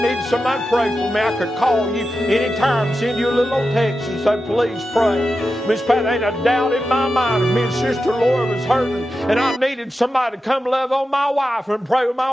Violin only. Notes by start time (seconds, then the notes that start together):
Already playing: G#5
0.24 F#5
0.49 A5
0.73 G#5
0.97 F#5
1.19 G#5
1.42 F#5
1.66 C#5
2.12 E5
2.60 C#5
2.83 E5
3.06 F#5
3.53 E5
4.72 F#5
5.17 E5
5.41 C#5
5.87 B4
6.11 A4
6.34 C#5
6.81 D5
7.74 F#5
8.12 F#5
8.19 E5
8.67 D5
9.36 B5